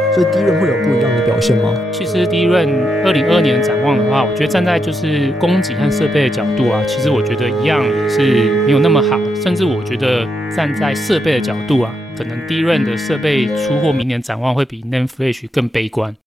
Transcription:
Already playing: tanpura G#2 D#3 G#3, native american-style wooden flute C5, glass harmonica D5 D#5
0.18 tanpura D#3
0.48 native american-style wooden flute A#4
0.78 tanpura G#3
1.42 tanpura G#3
2.03 tanpura G#2, native american-style wooden flute A#4
2.10 native american-style wooden flute G#4
2.66 tanpura D#3
3.27 tanpura G#3
3.42 glass harmonica G#4
3.91 tanpura G#3
4.55 tanpura G#2
5.16 tanpura D#3
5.76 tanpura G#3
6.40 tanpura G#3
6.64 native american-style wooden flute C5
7.01 tanpura G#2
7.15 native american-style wooden flute G#4
7.64 tanpura D#3
8.25 tanpura G#3
8.88 tanpura G#3
9.50 tanpura G#2
10.12 tanpura D#3
10.74 tanpura G#3
11.35 tanpura G#3
12.08 tanpura D#3
12.71 tanpura G#3
13.33 tanpura G#3
13.49 native american-style wooden flute C5
13.96 tanpura G#2

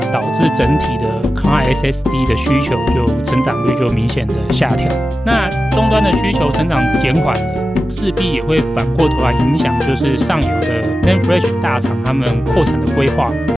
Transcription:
Already playing: upright bass A2, grand piano C3 C4 C5
0.01 trombone G3, flute G5, high bongo, high conga, maracas
0.21 grand piano D#3 D#4 G4, trombone A3, flute A5, high conga, maracas
0.42 grand piano C3 C4 C5, high bongo, high conga, maracas
0.62 upright bass D2, grand piano F#3 F#4 A4, high bongo, high conga, maracas
0.82 high bongo, high conga, maracas
1.03 grand piano F#3 F#4 A4, high bongo, high conga, maracas
1.23 upright bass G1, high bongo, high conga, maracas
1.43 grand piano F3 F4 G4, trombone A#3, flute A#5, low bongo, low conga, maracas
1.64 grand piano D3 D4 D5, high bongo, high conga, maracas
1.85 high bongo, high conga, maracas
2.05 grand piano F3 F4 G4, trombone C4, flute C6, high bongo, high conga, maracas
2.25 upright bass D2, high conga, maracas
2.46 grand piano D3 D4 D5, trombone D4, flute D6, high bongo, high conga, maracas
2.66 grand piano F3 F4 G4, trombone A#3, flute A#5, high bongo, high conga, maracas
2.87 upright bass D2, high bongo, low bongo, high conga, maracas
3.07 grand piano D3 D4 D5, high bongo, high conga, maracas
3.28 trombone C4, flute C6, high bongo, high conga, maracas
3.47 grand piano F3 F4 G#4, trombone D4, flute D6, high conga, maracas
3.66 grand piano D3 D4 D5, high bongo, high conga, maracas
3.88 upright bass C#2, grand piano F3 F4 G#4, high bongo, high conga, maracas
4.09 high bongo, high conga, maracas
4.29 grand piano F3 F4 G#4, high bongo, high conga, maracas
4.49 upright bass C2, high bongo, low bongo, high conga, maracas
4.69 grand piano D#3 D#4 G4, trombone F3, flute F5, high bongo, high conga, maracas
4.90 grand piano C3 C4 C5, high bongo, high conga, maracas
5.11 high bongo, high conga, maracas
5.30 grand piano D#3 D#4 G4, trombone G3, flute G5, high bongo, high conga, maracas
5.51 upright bass C2, high conga, maracas
5.71 grand piano C3 C4 C5, trombone A3, flute A5, high bongo, high conga, maracas
5.92 grand piano D#3 D#4 G4, high bongo, high conga, maracas
6.12 upright bass A1, trombone A#3, flute A#5, high bongo, low bongo, high conga, maracas
6.32 grand piano C3 C4 C5, trombone A#3, flute A#5, high bongo, high conga, maracas
6.53 trombone A3, flute A5, high bongo, high conga, maracas
6.73 grand piano D#3 D#4 G4, trombone G3, flute G5, high conga, maracas
6.94 grand piano C3 C4 C5, high bongo, high conga, maracas
7.14 upright bass D2, grand piano F#3 F#4 A4, trombone F#3, flute F#5, high bongo, high conga, maracas
7.35 high bongo, high conga, maracas
7.55 upright bass A1, grand piano F#3 F#4 A4, high bongo, high conga, maracas
7.75 upright bass G1, high bongo, low bongo, high conga, maracas
7.97 grand piano D3 D4 F4, high bongo, maracas
8.17 grand piano A#2 A#3 A#4, cowbell, high conga, maracas
8.37 high conga, maracas
8.57 grand piano A#2 A#3 A#4, cowbell, high conga, maracas
8.78 upright bass C2, cowbell, high conga, maracas
8.97 grand piano D#3 D#4 G4, flute A#5, cowbell, high conga, maracas
9.19 grand piano A#2 A#3 A#4, high conga, maracas
9.39 upright bass D#2, grand piano D#3 D#4 G4, cowbell, high conga, maracas
9.60 grand piano A#2 A#3 A#4, flute A5, high conga, maracas
9.80 flute G5, cowbell, high conga, maracas
10.00 grand piano D3 D4 D#4, flute A#4, high conga, maracas
10.21 grand piano A#2 A#3 A#4, flute D5, cowbell, high conga, maracas
10.41 upright bass F2, grand piano D#3 D#4 F4, flute F5, high conga, maracas
10.62 flute D#5, cowbell, high conga, maracas
10.82 grand piano D#3 D#4 F4, high conga, maracas
11.03 upright bass G2, grand piano A#2 A#3 A#4, flute C5, cowbell, high conga, maracas
11.23 flute A4, cowbell, high conga, maracas
11.43 grand piano A#2 A#3 A#4, flute A#4, cowbell, high conga, maracas
11.64 flute D5, high conga, maracas
11.84 grand piano A#2 A#3 A#4, cowbell, high conga, maracas
12.05 upright bass C2, cowbell, high conga, maracas
12.25 grand piano D#3 D#4 G4, cowbell, high conga, maracas
12.46 grand piano A#2 A#3 A#4, flute A4, high conga, maracas
12.66 upright bass D#2, grand piano D#3 D#4 G4, flute A#4, cowbell, high conga, maracas
12.87 grand piano A#2 A#3 A#4, flute C#5, high conga, maracas
13.07 flute D5, cowbell, high conga, maracas
13.27 grand piano D3 D4 D#4, flute D#5, high conga, maracas
13.48 grand piano A#2 A#3 A#4, flute F5, cowbell, high conga, maracas

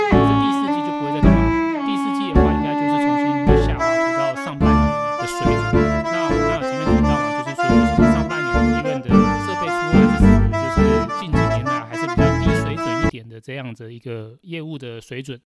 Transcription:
Already playing: cello G#4
0.11 upright bass A1, nylon-string guitar D3 A3 D4 F#4, bandoneon A3 D4 F#4, cello C#4
0.67 cello D4
1.23 upright bass A1, nylon-string guitar E3 G3 C#4 E4, bandoneon A3 C#4 G4, cello E4
1.79 cello C#4
2.34 upright bass D2, nylon-string guitar D3 A3 C#4 F#4, bandoneon C#4 D4 F#4, cello D4
3.47 upright bass A1, nylon-string guitar D3 A3 C#4 F#4, bandoneon C#4 D4 F#4
3.78 bandoneon E4 E5
4.34 bandoneon C#4 C#5
4.60 upright bass D2, nylon-string guitar D3 A3 D4 F4, bandoneon A3 D4 F4
4.65 bandoneon D5
5.18 bandoneon F4 F5
5.45 upright bass A1, nylon-string guitar D3 A3 D4 F4, bandoneon A3 D4 F4
5.72 upright bass D2, nylon-string guitar D3 A3 D4 F4, bandoneon A3 D4 E4 F4
5.77 bandoneon E5
6.03 bandoneon E4 E5
6.29 upright bass A1, nylon-string guitar D3 A3 D4 F4, bandoneon A3 D4 F4
6.61 bandoneon C4 C5
6.85 upright bass D2, nylon-string guitar D3 A#3 D4 F4, bandoneon A#3 D4 F4
7.02 bandoneon D4 D5
7.46 bandoneon E4 E5
7.58 bandoneon F4 F5
7.69 upright bass D2, nylon-string guitar D3 A#3 D4 F4, bandoneon A#3 D4 F4
7.97 upright bass D2, nylon-string guitar D3 A#3 D4 F4, bandoneon A#3 D4 E4 F4
8.02 bandoneon E5
8.29 bandoneon F4 F5
8.53 upright bass D2, nylon-string guitar D3 A#3 D4 F4, bandoneon A#3 D4 F4
8.84 bandoneon C4 C5
9.09 upright bass G1, nylon-string guitar D3 G3 A#3 D4 A4, bandoneon A#3 D4 G4 A4
9.13 bandoneon D5
9.66 bandoneon F4 F5
9.93 upright bass D2, nylon-string guitar D3 G3 A#3 D4 A4, bandoneon A#3 G4 A4
10.20 upright bass G1, nylon-string guitar D3 G3 A#3 D4 A4, bandoneon A#3 E4 G4 A4
10.25 bandoneon E5
10.53 bandoneon E4 E5
10.76 upright bass D2, nylon-string guitar D3 G3 A#3 D4 A4, bandoneon A#3 G4 A4
11.09 bandoneon D4 D5
11.32 upright bass A1, nylon-string guitar E3 A3 C#4 E4, bandoneon C#4 E4 A4
11.37 bandoneon E4 E5
11.49 bandoneon E4 E5
11.66 bandoneon D4 D5
11.93 bandoneon E4 E5
12.07 bandoneon F4 F5
12.17 upright bass E1, nylon-string guitar E3 A3 C#4 E4, bandoneon C#4 E4 A4 E5
12.45 upright bass A1, nylon-string guitar E3 A3 C#4 E4, bandoneon C#4 E4 A4 C#5
12.77 bandoneon E4 E5
13.02 upright bass E1, nylon-string guitar E3 A3 C#4 E4, bandoneon C#4 E4 A4

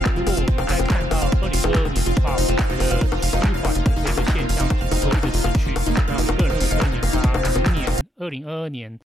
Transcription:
Already playing: synth drone F3 C4
0.06 synth arpeggio sound F4, kick, clap, closed hi-hat, high bongo
0.16 analog synth bass F1, synth arpeggio sound F4
0.27 analog synth bass F1, synth arpeggio sound F5, open hi-hat, high bongo
0.37 analog synth bass F1, synth arpeggio sound F4, closed hi-hat
0.48 oud C4, synth arpeggio sound F4, kick, closed hi-hat
0.58 analog synth bass F1, synth arpeggio sound F5, high bongo
0.69 analog synth bass F1, synth arpeggio sound F4, clap, open hi-hat
0.79 analog synth bass F1, oud C4, synth arpeggio sound F4, closed hi-hat, high bongo
0.90 synth arpeggio sound F5, kick, clap, closed hi-hat
1.01 analog synth bass F1, oud C4, synth arpeggio sound F4
1.11 analog synth bass F1, synth arpeggio sound F4, open hi-hat, high bongo
1.22 analog synth bass F1, synth arpeggio sound F5, closed hi-hat
1.32 oud A#3, synth arpeggio sound F4, kick, closed hi-hat, high bongo
1.43 analog synth bass F1, synth arpeggio sound F4
1.53 analog synth bass F1, synth arpeggio sound F4, open hi-hat
1.64 analog synth bass F1, oud G#3, synth arpeggio sound D#4, high bongo
1.75 synth arpeggio sound G#4, kick, clap, closed hi-hat
1.85 analog synth bass F1, synth arpeggio sound G#4, high bongo
1.96 analog synth bass F1, synth arpeggio sound F4, open hi-hat
2.06 analog synth bass F1, synth arpeggio sound F4, closed hi-hat
2.17 synth drone A#3, oud C4, synth arpeggio sound F4, kick, closed hi-hat
2.27 analog synth bass F1, synth arpeggio sound F5, high bongo
2.38 analog synth bass F1, synth arpeggio sound D#4, open hi-hat
2.48 analog synth bass F1, oud C4, synth arpeggio sound F4, closed hi-hat
2.59 synth arpeggio sound F5, kick, clap, closed hi-hat, high bongo
2.70 analog synth bass F1, oud C4, synth arpeggio sound D#4
2.80 analog synth bass F1, synth arpeggio sound F4, open hi-hat, high bongo
2.91 analog synth bass F1, synth arpeggio sound F5, closed hi-hat
3.01 oud C4, synth arpeggio sound D#4, kick, closed hi-hat
3.12 analog synth bass F1, synth arpeggio sound F4, high bongo
3.22 analog synth bass F1, synth arpeggio sound F5, open hi-hat
3.33 analog synth bass F1, synth arpeggio sound D#4, oud F4, closed hi-hat, high bongo
3.44 kick, clap, closed hi-hat
3.54 analog synth bass F1, wobble bass C4, synth arpeggio sound F5
3.65 analog synth bass F1, wobble bass C4, synth arpeggio sound D#4, open hi-hat, high bongo
3.75 analog synth bass F1, synth arpeggio sound F4, closed hi-hat
3.86 oud A#3, synth arpeggio sound F5, kick, closed hi-hat, high bongo
3.96 analog synth bass F1, synth arpeggio sound D#4
4.07 analog synth bass F1, wobble bass A#3, synth arpeggio sound F4, clap, open hi-hat
4.17 analog synth bass F1, oud A#3, synth arpeggio sound F5, closed hi-hat, high bongo
4.28 synth arpeggio sound D#4, kick, clap, closed hi-hat
4.39 analog synth bass F1, oud A#3, synth arpeggio sound F4, high bongo
4.49 analog synth bass F1, synth arpeggio sound F5, open hi-hat
4.60 analog synth bass F1, synth arpeggio sound D#4, closed hi-hat
4.70 oud C4, synth arpeggio sound F4, kick, closed hi-hat, high bongo
4.81 analog synth bass F1, synth arpeggio sound F5
4.91 analog synth bass F1, synth arpeggio sound D#4, open hi-hat, high bongo
5.02 analog synth bass F1, oud D#4, synth arpeggio sound F4, closed hi-hat
5.13 synth arpeggio sound F5, kick, clap, closed hi-hat
5.23 analog synth bass F1, synth arpeggio sound D#4, high bongo
5.34 analog synth bass F1, synth arpeggio sound F4, open hi-hat
5.44 analog synth bass F1, synth arpeggio sound F5, closed hi-hat, high bongo
5.55 oud A#3, synth arpeggio sound D#4, kick, closed hi-hat
5.65 analog synth bass F1, synth arpeggio sound F4
5.76 analog synth bass F1, synth arpeggio sound F5, open hi-hat, high bongo
5.86 analog synth bass F1, oud A#3, synth arpeggio sound D#4, closed hi-hat
5.97 synth arpeggio sound F4, kick, clap, closed hi-hat, high bongo
6.08 analog synth bass F1, oud A#3, synth arpeggio sound F5
6.18 analog synth bass F1, synth arpeggio sound D#4, open hi-hat
6.29 analog synth bass F1, synth arpeggio sound F4, closed hi-hat, high bongo
6.39 oud C4, synth arpeggio sound F5, kick, closed hi-hat
6.50 analog synth bass F1, synth arpeggio sound D#4, high bongo
6.60 analog synth bass F1, synth arpeggio sound F4, open hi-hat
6.71 analog synth bass F1, oud D#4, synth arpeggio sound F5, closed hi-hat
6.82 synth arpeggio sound D#4, kick, clap, closed hi-hat, high bongo
6.92 analog synth bass F1, synth arpeggio sound F4
7.03 analog synth bass F1, synth arpeggio sound F5, open hi-hat, high bongo
7.13 analog synth bass F1, synth arpeggio sound D#4, closed hi-hat
7.24 oud C4, synth arpeggio sound F4, kick, closed hi-hat
7.34 analog synth bass F1, synth arpeggio sound F5, high bongo
7.45 analog synth bass F1, synth arpeggio sound D#4, clap, open hi-hat
7.55 analog synth bass F1, oud C4, synth arpeggio sound F4, closed hi-hat, high bongo
7.66 synth arpeggio sound F5, kick, clap, closed hi-hat
7.77 analog synth bass F1, oud C4, synth arpeggio sound D#4
7.87 analog synth bass F1, synth arpeggio sound F4, open hi-hat, high bongo
7.98 analog synth bass F1, synth arpeggio sound F5, closed hi-hat

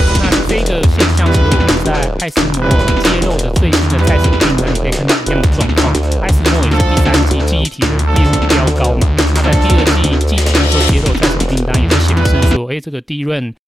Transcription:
Already playing: brass ensemble G3 E4 B4
0.00 detuned saw bass E1, sub drop
0.07 snare
0.15 kick, snare, closed hi-hat
0.24 snare
0.32 brass ensemble G3 E4 B4, snare, closed hi-hat
0.49 wobble bass E1, snare, closed hi-hat
0.58 snare
0.66 closed hi-hat
0.83 detuned saw bass E2, kick, closed hi-hat
1.00 snare, closed hi-hat
1.09 snare
1.17 closed hi-hat
1.26 brass ensemble G3 E4 B4, snare, closed hi-hat
1.34 kick, closed hi-hat
1.51 kick, snare, closed hi-hat
1.60 snare
1.68 detuned saw bass E1, brass ensemble G3 E4 B4, snare, closed hi-hat
1.77 closed hi-hat
1.86 wobble bass E1, closed hi-hat
1.94 snare
2.03 closed hi-hat
2.20 closed hi-hat
2.28 closed hi-hat
2.37 detuned saw bass E1, snare, closed hi-hat
2.54 closed hi-hat
2.62 brass ensemble G3 E4 B4
2.71 detuned saw bass E1, kick, closed hi-hat
2.79 snare
2.88 kick, snare, closed hi-hat
2.96 snare
3.05 brass ensemble G3 E4 B4, snare, closed hi-hat
3.22 wobble bass E1, snare, closed hi-hat
3.30 snare
3.39 closed hi-hat
3.56 detuned saw bass E2, kick, closed hi-hat
3.73 snare, closed hi-hat
3.81 snare
3.90 closed hi-hat
3.98 brass ensemble G3 E4 B4, snare, closed hi-hat
4.07 kick, closed hi-hat
4.24 kick, snare, closed hi-hat
4.33 snare
4.41 detuned saw bass E1, brass ensemble G3 E4 B4, snare, closed hi-hat
4.50 closed hi-hat
4.58 wobble bass E1, closed hi-hat
4.67 snare
4.75 closed hi-hat
4.92 snare, closed hi-hat
5.09 snare, closed hi-hat
5.26 wobble bass E1, brass ensemble G3 E4 B4, closed hi-hat
5.43 detuned saw bass D2, kick, closed hi-hat
5.52 snare
5.61 kick, snare, closed hi-hat
5.69 snare
5.78 brass ensemble F3 D4 A4, snare, closed hi-hat
5.95 wobble bass D2, snare, closed hi-hat
6.03 snare
6.12 closed hi-hat
6.29 detuned saw bass D2, kick, closed hi-hat
6.46 snare, closed hi-hat
6.54 snare
6.63 closed hi-hat
6.71 brass ensemble F3 D4 A4, snare, closed hi-hat
6.80 kick, closed hi-hat
6.97 kick, snare, closed hi-hat
7.05 snare
7.14 detuned saw bass D2, brass ensemble F3 D4 A4, snare, closed hi-hat
7.23 closed hi-hat
7.31 wobble bass D2, closed hi-hat
7.40 snare
7.48 closed hi-hat
7.65 closed hi-hat
7.74 closed hi-hat
7.82 detuned saw bass D2, snare, closed hi-hat
7.99 closed hi-hat
8.08 brass ensemble F3 D4 A4
8.16 detuned saw bass D2, kick, closed hi-hat
8.25 snare
8.33 kick, snare, closed hi-hat
8.42 snare
8.50 brass ensemble F3 D4 A4, snare, closed hi-hat
8.67 wobble bass D2, snare, closed hi-hat
8.76 snare
8.84 closed hi-hat
9.01 detuned saw bass D2, kick, closed hi-hat
9.19 snare, closed hi-hat
9.27 snare
9.36 snare, closed hi-hat
9.44 brass ensemble F3 D4 A4, snare
9.53 kick, snare, closed hi-hat
9.61 snare
9.70 kick, snare, closed hi-hat
9.78 snare
9.87 detuned saw bass D2, brass ensemble F3 D4 A4, snare, closed hi-hat
9.95 closed hi-hat
10.04 wobble bass D2, snare, closed hi-hat
10.12 snare
10.21 closed hi-hat, reverse cymbal
10.38 snare, closed hi-hat
10.46 snare, closed hi-hat
10.55 snare, closed hi-hat
10.64 snare
10.72 brass ensemble F3 D4 A4, closed hi-hat
10.81 snare, closed hi-hat
10.89 detuned saw bass E1, kick, closed hi-hat, crash
10.98 snare
11.06 kick, snare, closed hi-hat
11.15 snare
11.23 brass ensemble G3 E4 B4, snare, closed hi-hat
11.40 wobble bass E1, snare, closed hi-hat
11.49 snare
11.57 closed hi-hat
11.74 detuned saw bass E2, kick, closed hi-hat
11.91 snare, closed hi-hat
12.00 snare
12.08 closed hi-hat
12.17 brass ensemble G3 E4 B4, snare, closed hi-hat
12.25 kick, closed hi-hat
12.42 kick, snare, closed hi-hat
12.51 snare

